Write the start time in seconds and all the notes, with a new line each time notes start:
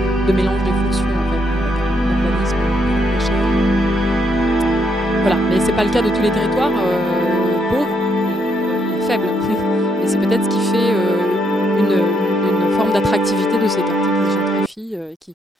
Already playing: G1 E3 G3 B3 F#4 G4
0.78 E4
1.78 A4
7.89 G3
7.94 G3
8.32 D4
9.10 B4